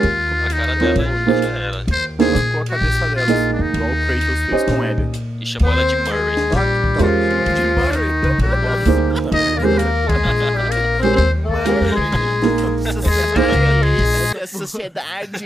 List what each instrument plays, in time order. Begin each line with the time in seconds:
Already playing: muted trumpet F4
0.03 upright bass D#2, ride
0.50 muted trumpet D#4, hi-hat pedal, ride
0.80 grand piano C4 F4 A#4 C#5, ride
0.95 upright bass A#1, muted trumpet F4, ride
1.27 grand piano A#3 D#4 G#4 C5
1.42 hi-hat pedal, ride
1.73 ride
1.87 upright bass D#2, muted trumpet C5, ride
2.19 grand piano A#3 D#4 G#4 C5, muted trumpet G#4, snare, ride
2.35 upright bass A#2, hi-hat pedal
2.66 muted trumpet G4, ride
2.81 upright bass A#1
3.16 muted trumpet F4
3.28 grand piano A#3 D#4 G#4 D#5, hi-hat pedal, ride
3.53 muted trumpet D4
3.59 upright bass E2, muted trumpet D#4
3.74 upright bass D#2, ride
4.21 hi-hat pedal, ride
4.51 grand piano C#4 G4 C5 D#5, muted upright bass stroke
4.67 upright bass A#2, snare, ride
4.98 kick
5.14 hi-hat pedal, ride
5.59 upright bass D#2, tenor saxophone C4, ride
5.65 muted trumpet C5
6.05 tenor saxophone G#3, hi-hat pedal, ride
6.12 muted trumpet G#4
6.37 snare, ride
6.52 upright bass A#1, tenor saxophone G3, muted trumpet G4, snare, ride
6.84 kick
6.98 upright bass E2, tenor saxophone F3, grand piano G#3 C#4 G4 A#4, hi-hat pedal, ride
7.03 muted trumpet F4
7.30 ride
7.46 upright bass D#2, ride
7.77 kick
7.91 tenor saxophone D3, muted trumpet D4, hi-hat pedal, ride
7.95 tenor saxophone D#3, muted trumpet D#4
8.23 upright bass C#2, ride
8.38 upright bass A#1, tenor saxophone G3, muted trumpet G4, ride
8.85 upright bass D2, grand piano A#3 D#4 G#4 C5, hi-hat pedal, ride
9.16 ride
9.32 upright bass D#2, tenor saxophone D#4, muted trumpet D#5, ride
9.56 tenor saxophone A#3, muted trumpet A#4
9.63 grand piano G#3 C#4 G4 A#4, tenor saxophone C4, muted trumpet C5
9.77 tenor saxophone A#3, muted trumpet A#4, hi-hat pedal, ride
10.07 tenor saxophone G#3, muted trumpet G#4, kick, ride
10.25 upright bass A#1
10.54 tenor saxophone G3, muted trumpet G4
10.68 tenor saxophone A#3, muted trumpet A#4, hi-hat pedal, ride
10.99 tenor saxophone C4, muted trumpet C5
11.03 grand piano G#3 C#4 G4 A#4, ride
11.13 tenor saxophone C4, muted trumpet C5
11.18 upright bass D#2, ride
11.45 tenor saxophone A#3
11.49 muted trumpet A#4, kick
11.65 grand piano G#3 C#4 G4 A#4, hi-hat pedal, ride
11.81 upright bass F2
11.92 tenor saxophone G#3, muted trumpet G#4
11.97 upright bass D2
12.12 upright bass A#1, ride
12.42 grand piano A#3 D#4 G#4 A#4, snare
12.58 hi-hat pedal, ride
13.04 upright bass D#2, tenor saxophone G#3, muted trumpet G#4, ride
13.36 grand piano A#3 D#4 G#4 C5, tenor saxophone A#3, muted trumpet A#4, kick, ride
13.52 upright bass C#2, hi-hat pedal
13.82 tenor saxophone G#3, muted trumpet G#4, ride
13.98 upright bass A#1, ride